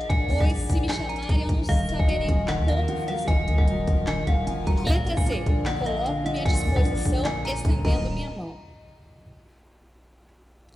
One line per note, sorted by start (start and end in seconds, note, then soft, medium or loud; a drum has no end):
0.00 1.66 F3 medium
0.00 1.66 D4 medium
0.00 1.66 G#4 medium
0.00 7.81 A#4 medium
0.00 closed hi-hat soft
0.09 0.31 A#1 loud
0.09 1.25 D5 loud
0.09 0.38 G#5 loud
0.09 kick loud
0.09 closed hi-hat medium
0.30 0.40 F2 loud
0.30 open hi-hat medium
0.40 0.68 A#1 loud
0.40 0.86 F#5 medium
0.40 kick loud
0.50 closed hi-hat loud
0.70 1.27 A#1 loud
0.70 kick medium
0.70 closed hi-hat medium
0.89 1.07 G#5 medium
0.89 snare loud
0.89 clap medium
0.89 closed hi-hat medium
1.09 1.65 A#5 medium
1.09 closed hi-hat medium
1.16 closed hi-hat medium
1.23 closed hi-hat medium
1.29 1.48 A#1 loud
1.29 kick medium
1.29 closed hi-hat medium
1.49 1.68 A#1 loud
1.49 kick medium
1.49 closed hi-hat medium
1.69 1.98 D#1 loud
1.69 4.84 D#3 medium
1.69 1.87 D#3 medium
1.69 4.84 D#4 medium
1.69 2.64 D#5 loud
1.69 1.97 F5 loud
1.69 kick loud
1.69 closed hi-hat medium
1.88 2.47 D#3 medium
1.88 closed hi-hat medium
1.99 2.27 D#1 loud
1.99 2.45 G#5 medium
1.99 kick loud
2.09 3.06 F#3 medium
2.09 closed hi-hat medium
2.28 2.60 D#1 loud
2.28 2.87 F3 medium
2.28 kick medium
2.28 closed hi-hat medium
2.48 2.67 D#3 loud
2.48 2.66 F#5 medium
2.48 snare loud
2.48 clap loud
2.48 closed hi-hat medium
2.59 2.87 D#2 loud
2.68 3.26 D#3 medium
2.68 3.06 F5 medium
2.68 2.87 F5 medium
2.68 closed hi-hat medium
2.88 3.86 F3 medium
2.88 3.07 F#5 medium
2.88 closed hi-hat medium
3.08 3.67 F#3 medium
3.08 3.27 F5 medium
3.08 3.25 F#5 medium
3.08 closed hi-hat medium
3.18 closed hi-hat soft
3.27 3.49 D#1 loud
3.27 3.46 D#3 loud
3.27 4.23 D#5 loud
3.27 3.56 G#5 loud
3.27 kick loud
3.27 closed hi-hat medium
3.48 3.58 D#2 loud
3.48 4.06 D#3 medium
3.48 closed hi-hat medium
3.58 3.86 D#1 loud
3.58 4.04 F#5 medium
3.58 kick loud
3.68 4.65 F#3 medium
3.68 closed hi-hat loud
3.87 4.19 D#1 loud
3.87 4.45 F3 medium
3.87 kick medium
3.87 closed hi-hat medium
4.07 4.26 D#3 loud
4.07 4.25 G#5 medium
4.07 snare loud
4.07 clap loud
4.07 closed hi-hat medium
4.18 4.27 F#1 loud
4.27 4.49 D#1 loud
4.27 4.87 D#3 medium
4.27 4.46 F5 medium
4.27 4.65 F#5 medium
4.27 kick medium
4.27 closed hi-hat medium
4.47 4.66 F1 loud
4.47 4.87 F3 medium
4.47 4.66 G#5 medium
4.47 closed hi-hat medium
4.67 4.86 D#1 loud
4.67 4.87 F#3 medium
4.67 4.86 F#5 medium
4.67 4.84 A#5 medium
4.67 kick medium
4.67 closed hi-hat medium
4.77 closed hi-hat soft
4.87 5.16 A#1 loud
4.87 5.05 A#2 loud
4.87 7.82 F3 medium
4.87 7.82 D4 medium
4.87 7.82 G#4 medium
4.87 5.82 D5 loud
4.87 5.15 F5 loud
4.87 kick loud
4.87 closed hi-hat medium
5.07 5.64 A#2 medium
5.07 closed hi-hat medium
5.17 5.45 A#1 loud
5.17 5.63 G#5 medium
5.17 kick loud
5.26 6.25 F3 loud
5.26 closed hi-hat medium
5.46 6.42 A#1 loud
5.46 6.05 D3 medium
5.46 kick medium
5.46 closed hi-hat medium
5.66 5.85 A#2 loud
5.66 5.83 F#5 loud
5.66 snare loud
5.66 clap loud
5.66 closed hi-hat medium
5.86 6.45 A#2 medium
5.86 6.05 D#5 medium
5.86 6.24 F5 medium
5.86 closed hi-hat medium
6.06 7.03 D3 medium
6.06 6.25 F5 loud
6.06 closed hi-hat medium
6.26 6.84 F3 medium
6.26 6.45 D#5 medium
6.26 6.43 F#5 medium
6.26 closed hi-hat medium
6.36 closed hi-hat soft
6.45 6.67 A#1 loud
6.45 6.64 A#2 loud
6.45 7.61 D5 loud
6.45 6.74 G#5 loud
6.45 kick loud
6.45 closed hi-hat medium
6.65 6.76 F2 loud
6.65 7.24 A#2 medium
6.65 open hi-hat medium
6.76 7.04 A#1 loud
6.76 7.22 F#5 medium
6.76 kick loud
6.85 7.83 F3 medium
6.85 closed hi-hat loud
7.05 7.63 A#1 loud
7.05 7.63 D3 medium
7.05 kick medium
7.05 closed hi-hat medium
7.25 7.44 A#2 loud
7.25 7.43 G#5 medium
7.25 snare loud
7.25 clap loud
7.25 closed hi-hat medium
7.45 7.85 A#2 medium
7.45 7.82 A#5 medium
7.45 closed hi-hat medium
7.52 closed hi-hat medium
7.58 closed hi-hat medium
7.65 7.84 A#1 loud
7.65 7.85 D3 medium
7.65 kick loud
7.65 closed hi-hat medium
7.85 8.22 D#1 loud
7.85 8.03 D#3 medium
7.85 8.03 F3 medium
7.85 8.03 F#3 medium
7.85 8.03 A#3 loud
7.85 8.03 D#4 medium
7.85 8.03 F4 medium
7.85 8.03 A#4 medium
7.85 8.03 D#5 medium
7.85 8.03 A#5 medium
7.85 kick loud
7.85 crash medium